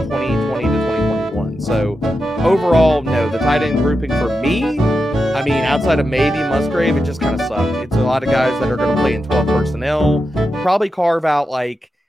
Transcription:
0.10 D4 B4 D5
0.27 A1 A2 C#3 A3 B3 C#4 E4 A4 C#5
0.54 D4 B4 D5
0.61 D2 D3 F#3 A3 E4 A4 E5
0.97 A1 A2 D3 F#3 A3 E4
1.31 D2 D3 F#3 A3 E4
1.51 F#1 G1
1.59 G1
1.63 G#1 A1 A2 C#3 A3 B3 E4
1.67 A1 A3 B3 C#4
2.01 E1 E2 C#3 A3 B3 C#4 E4 C#5 E5
2.20 D4 B4 D5
2.36 A1 A2 C#3 A3 B3 C#4 E4 B4
2.55 A3 F#4 A4
2.71 B1 B2 D3 F#3 B3 D4 F#4 B4
2.89 C#4 A4 C#5
3.05 F#1 F#2 D3 F#3 B3 D4 F#4 B4 D5
3.31 E4 C#5 E5
3.40 B1 B2 D3 F#3 B3 D4 F#4 D5 F#5
3.58 G#1 A1
3.65 A1
3.70 A#1 B1 B2 D3 G#3 B3
3.74 B1 G#3 D4 E4
4.08 B1 B2 D3 G#3 B3 D4 E4 F#4 D5 F#5
4.27 E4 C#5 E5
4.43 B1 B2 D3 G#3 B3 C#4 D4 E4 G#4 C#5
4.61 B3 G#4 B4
4.77 A1 A2 D3 F#3 A3 D4 F#4 A4
4.82 D5
5.12 A1 A2 C#3 E3 A3 C#4 E4 F#4 C#5
5.16 F#5
5.40 G4 E5 G5
5.47 E1 E2 C#3 E3 A3 C#4 E4 A4 E5 A5
5.65 B1 C2
5.72 C2 C#2
5.81 D2 D3 F#3 A3 D4 F#4
6.16 A1 A2 D3 F#3 A3 D4 F#4 G4 D5 G5
6.34 F#4 D5 F#5
6.50 D2 D3 F#3 A3 D4 F#4 A4 D5
6.69 D2 C#4 A4 C#5
6.73 C#2
6.78 D2
6.82 D#2
6.86 E2 D3 E3 G#3 B3 D4 E4
7.21 B1 B2 D3 G#3 B3 D4 E4 G#4 E5 G#5
7.38 F#4 D5 F#5
7.55 E2 D3 E3 G#3 B3 D4 E4 B4 E5
7.73 D4 B4 D5
7.91 A1 A2 C#3 A3 B3 C#4 E4
8.26 E1 E2 C#3 A3 B3 C#4 E4 C#5 E5
8.43 D4 B4 D5
8.60 A1 A2 C#3 A3 B3 C#4 E4 A4 C#5
8.78 B1 C2 D4 A4 D5
8.86 C2 C#2
8.93 D2 A2 D3 F#3 A3 D4 F#4 A4 D5
9.30 D2 A2 D3 F#3 A3 D4 F#4 A4 D5
9.47 D2 A2 D3 F#3 A3 D4 F#4 A4 D5
10.00 D2 D3 F#3 A3 F#4
10.34 A1 A2 D3 F#3 A3 E4 F#4 A4 E5
10.53 D4 B4 D5

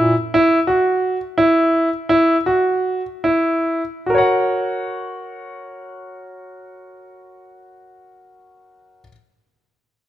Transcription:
Already playing: E4
0.00 A#2
0.34 E4
0.67 F#4
1.38 E4
2.09 E4
2.46 F#4
3.24 E4
4.06 F#4 A#4
4.14 C#5 F#5

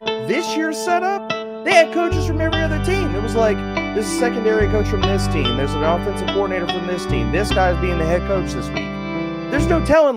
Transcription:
Already playing: A3
0.05 A1 A3 A4
0.47 A3
0.88 A3
1.30 A3 E4
1.70 A3 F#4
2.12 F#1 A3
2.32 E4
2.53 G1 G3 G4 B4 D5 F#5 D6
2.94 D4
3.35 G3
3.77 D4 E4
4.18 G3
4.60 F#1 D4
5.01 G1 G3 F#4
5.43 D4 A4
5.84 G3
6.25 D4 E4
6.67 G3 F#4
7.08 B1 D4
7.50 C2 C4 G4 C5 E5
7.91 G3
8.33 D3
8.74 G3 E4
9.15 E3
9.56 B1 G3

